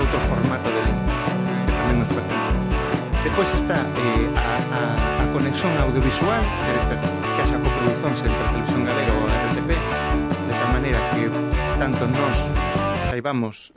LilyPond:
<<
  \new Staff \with { instrumentName = "Transistor combo organ" } { \time 4/4 \key d \major \tempo 4 = 146 <fis' a' d''>1~ | <fis' a' d''>2.~ <fis' a' d''>8 r8 | <fis' a' d''>1~ | <fis' a' d''>2. r4 |
<fis' a' d''>1~ | <fis' a' d''>2.~ <fis' a' d''>8 r8 | <fis' a' d''>1~ | <fis' a' d''>2. r4 | }
  \new Staff \with { instrumentName = "Overdriven electric guitar" } { \clef bass \time 4/4 \key d \major <d fis a>8 <d fis>8 <d fis>8 <d fis a>8 <d fis>8 <d fis a>8 <d fis>8 <d fis>8 | <d fis a>8 <d fis>8 <d fis>8 <d fis a>8 <d fis>8 <d fis a>8 <d fis>8 <a, e a>8 | <d d' fis'>8 <d d'>8 <d d'>8 <d d' fis'>8 <d d'>8 <d d' fis'>8 <d d'>8 <d d'>8 | <d d' fis'>8 <d d'>8 <d d'>8 <d d' fis'>8 <d d'>8 <d d' fis'>8 <g d' g'>8 <f c' f'>8 |
<d d' fis'>8 <d d'>8 <d d'>8 <d d' fis'>8 <d d'>8 <d d' fis'>8 <d d'>8 <d d'>8 | <d d' fis'>8 <d d'>8 <d d'>8 <d d' fis'>8 <d d'>8 <d d' fis'>8 <d d'>8 <a, e a>8 | <d d' fis'>8 <d d'>8 <d d'>8 <d d' fis'>8 <d d'>8 <d d' fis'>8 <d d'>8 <d d'>8 | <d d' fis'>8 <d d'>8 <d d'>8 <d d' fis'>8 <d d'>8 <d d' fis'>8 <g d' g'>8 <f c' f'>8 | }
  \new Staff \with { instrumentName = "Picked electric bass" } { \clef bass \time 4/4 \key d \major d,4 fis,8 a,8 b,4 b,8 b,8 | d,4 fis,8 a,8 b,4 b,8 a,,8 | d,4 fis,8 a,8 b,4 b,8 b,8 | d,4 fis,8 a,8 fis,,4 g,,8 f,,8 |
d,4 fis,8 a,8 b,4 b,8 b,8 | d,4 fis,8 a,8 b,4 b,,8 a,,8 | d,4 fis,8 a,8 b,4 b,8 b,8 | d,4 fis,8 a,8 fis,,4 g,,8 f,,8 | }
  \new DrumStaff \with { instrumentName = "Drums" } \drummode { \time 4/4 <cymc bd>8 bd8 <hho sn>4 <hho bd>8 bd8 <hho sn>4 | <hho bd>8 bd8 <hho sn>4 <hho bd>8 bd8 <hho sn>8 bd8 | hho8 bd8 <hho sn>4 <hho bd>8 bd8 <hho sn>4 | <hho bd>8 bd8 <hho sn>4 <hho bd>8 bd8 <hho sn>8 bd8 |
hho8 bd8 <hho sn>4 <hho bd>8 bd8 <hho sn>4 | <hho bd>8 bd8 <hho sn>4 <hho bd>8 bd8 <hho sn>8 bd8 | hho8 bd8 <hho sn>4 <hho bd>8 bd8 <hho sn>4 | <hho bd>8 bd8 <hho sn>4 <hho bd>8 bd8 <hho sn>8 sn16 tomfh16 | }
>>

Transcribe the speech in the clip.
outro formato de lingua que tamén nos pertence. Depois está eh, a, a, a conexión audiovisual, quero dizer, que haxa coproduzóns entre a Televisión Galega ou a RTP, de tal maneira que tanto nós saibamos,